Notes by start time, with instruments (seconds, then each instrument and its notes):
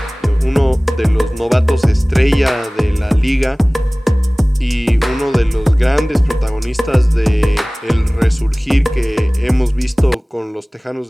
0.09 shaker
0.24 808-style bass A1, kick, cross-stick, closed hi-hat, shaker
0.41 shaker
0.56 808-style bass D2, kick, shaker
0.73 shaker
0.88 cross-stick, closed hi-hat, shaker
1.04 808-style bass C2, kick, shaker
1.20 cross-stick, shaker
1.37 shaker
1.52 808-style bass D2, closed hi-hat, shaker
1.68 cross-stick, shaker
1.83 808-style bass D2, kick, shaker
2.00 shaker
2.15 kick, closed hi-hat, shaker
2.32 808-style bass C2, cross-stick, shaker
2.47 clap, shaker
2.64 shaker
2.79 808-style bass D2, kick, cross-stick, closed hi-hat, shaker
2.96 shaker
3.11 808-style bass G1, kick, shaker
3.28 shaker
3.43 closed hi-hat, shaker
3.60 808-style bass G1, kick, shaker
3.75 cross-stick, shaker
3.92 shaker
4.07 808-style bass B1, cross-stick, closed hi-hat, shaker
4.24 shaker
4.39 808-style bass G1, shaker
4.55 shaker
4.71 closed hi-hat, shaker
4.88 808-style bass G1, kick, shaker
5.02 cross-stick, clap, shaker
5.19 shaker
5.34 808-style bass E1, kick, cross-stick, closed hi-hat, shaker
5.51 shaker
5.66 808-style bass A1, kick, shaker
5.83 shaker
5.98 cross-stick, closed hi-hat, shaker
6.15 808-style bass G1, kick, shaker
6.30 cross-stick, shaker
6.47 shaker
6.62 808-style bass A1, closed hi-hat, shaker
6.79 cross-stick, shaker
6.94 808-style bass A1, kick, shaker
7.11 shaker
7.26 kick, closed hi-hat, shaker
7.43 808-style bass G1, cross-stick, shaker
7.58 clap, shaker
7.75 shaker
7.90 808-style bass D2, kick, cross-stick, closed hi-hat, shaker
8.07 shaker
8.22 808-style bass G1, kick, shaker
8.39 shaker
8.54 closed hi-hat, shaker
8.70 808-style bass G1, kick, shaker
8.86 cross-stick, shaker
9.03 shaker
9.17 808-style bass B1, cross-stick, closed hi-hat, shaker
9.34 shaker
9.49 808-style bass G1, shaker
9.66 shaker
9.81 closed hi-hat, shaker
9.98 808-style bass G1, kick, shaker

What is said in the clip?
uno de los novatos estrella de la liga y uno de los grandes protagonistas de el resurgir que hemos visto con los Tejanos